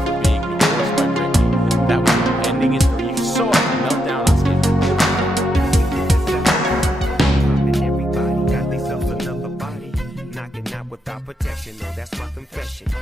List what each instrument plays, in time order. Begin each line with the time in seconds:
Already playing: picked electric bass C#2, analog synth pad C#3 F3 G#3 F4
0.06 synth arpeggio sound F4
0.24 synth arpeggio sound C#4, kick, closed hi-hat
0.43 synth arpeggio sound F4
0.61 synth arpeggio sound G#4, snare, clap, closed hi-hat
0.80 synth arpeggio sound C#5
0.98 synth arpeggio sound C#4, closed hi-hat
1.16 synth arpeggio sound F4
1.34 picked electric bass A#1, analog synth pad A#3 C4, synth arpeggio sound A#3, kick, closed hi-hat
1.53 synth arpeggio sound C4
1.71 synth arpeggio sound C#4, closed hi-hat
1.89 synth arpeggio sound F4
2.07 synth arpeggio sound A#3, snare, clap, closed hi-hat
2.26 synth arpeggio sound C4
2.44 synth arpeggio sound A#3, closed hi-hat
2.62 synth arpeggio sound C4
2.81 synth arpeggio sound C#4, kick, closed hi-hat
2.99 synth arpeggio sound F4
3.17 synth arpeggio sound A#3, closed hi-hat
3.35 synth arpeggio sound C4
3.54 synth arpeggio sound A#3, snare, clap, closed hi-hat
3.72 synth arpeggio sound C4
3.90 synth arpeggio sound C#4, closed hi-hat
4.09 synth arpeggio sound F4
4.27 picked electric bass F#1, analog synth pad C#3 F#3 F#4, synth arpeggio sound A#3, kick, closed hi-hat
4.45 synth arpeggio sound C#4
4.63 synth arpeggio sound A#3, closed hi-hat
4.82 synth arpeggio sound C#4, snare
5.00 synth arpeggio sound F#4, snare, clap, closed hi-hat
5.19 synth arpeggio sound A#4
5.37 synth arpeggio sound A#3, closed hi-hat
5.55 synth arpeggio sound C#4, kick
5.73 synth arpeggio sound A#3, kick, closed hi-hat
5.92 synth arpeggio sound C#4
6.10 synth arpeggio sound A#4, kick, closed hi-hat
6.28 synth arpeggio sound F#4
6.46 synth arpeggio sound F#5, snare, clap, closed hi-hat
6.65 synth arpeggio sound C#5
6.83 synth arpeggio sound F#5, kick, closed hi-hat
7.01 synth arpeggio sound F#5
7.20 picked electric bass C#2, analog synth pad C#3 F3 G#3 F4, synth arpeggio sound C#4, snare, floor tom